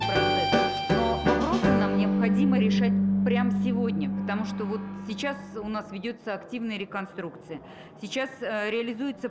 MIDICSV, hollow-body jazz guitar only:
0, 0, Header, 1, 2, 480
1, 0, Start_track
1, 0, Key_signature, 1, "major"
1, 0, Tempo, 372671
1, 192, Time_signature, 4, 2, 24, 8
1, 10777, End_track
2, 0, Start_track
2, 0, Title_t, "Hollow-body jazz guitar"
2, 0, Program_c, 0, 26
2, 192, Note_on_c, 0, 50, 62
2, 197, Note_on_c, 0, 54, 60
2, 202, Note_on_c, 0, 59, 65
2, 202, Note_on_c, 0, 62, 60
2, 208, Note_on_c, 0, 67, 63
2, 477, Note_off_c, 0, 50, 0
2, 480, Note_off_c, 0, 54, 0
2, 482, Note_off_c, 0, 59, 0
2, 482, Note_off_c, 0, 62, 0
2, 485, Note_off_c, 0, 67, 0
2, 670, Note_on_c, 0, 50, 65
2, 677, Note_on_c, 0, 54, 74
2, 682, Note_on_c, 0, 59, 75
2, 683, Note_on_c, 0, 67, 81
2, 686, Note_on_c, 0, 62, 80
2, 822, Note_off_c, 0, 50, 0
2, 825, Note_off_c, 0, 54, 0
2, 828, Note_off_c, 0, 59, 0
2, 829, Note_off_c, 0, 67, 0
2, 830, Note_off_c, 0, 62, 0
2, 1151, Note_on_c, 0, 50, 58
2, 1155, Note_on_c, 0, 54, 59
2, 1160, Note_on_c, 0, 59, 64
2, 1163, Note_on_c, 0, 62, 54
2, 1171, Note_on_c, 0, 67, 61
2, 1437, Note_off_c, 0, 50, 0
2, 1439, Note_off_c, 0, 54, 0
2, 1441, Note_off_c, 0, 59, 0
2, 1443, Note_off_c, 0, 62, 0
2, 1447, Note_off_c, 0, 67, 0
2, 1615, Note_on_c, 0, 50, 68
2, 1623, Note_on_c, 0, 54, 72
2, 1629, Note_on_c, 0, 62, 74
2, 1630, Note_on_c, 0, 59, 64
2, 1635, Note_on_c, 0, 67, 72
2, 1774, Note_off_c, 0, 50, 0
2, 1779, Note_off_c, 0, 54, 0
2, 1781, Note_off_c, 0, 62, 0
2, 1782, Note_off_c, 0, 59, 0
2, 1784, Note_off_c, 0, 67, 0
2, 2093, Note_on_c, 0, 43, 71
2, 2104, Note_on_c, 0, 50, 74
2, 2116, Note_on_c, 0, 59, 71
2, 2129, Note_on_c, 0, 62, 69
2, 2133, Note_on_c, 0, 67, 71
2, 7876, Note_off_c, 0, 43, 0
2, 7881, Note_off_c, 0, 50, 0
2, 7887, Note_off_c, 0, 59, 0
2, 7894, Note_off_c, 0, 62, 0
2, 7896, Note_off_c, 0, 67, 0
2, 10777, End_track
0, 0, End_of_file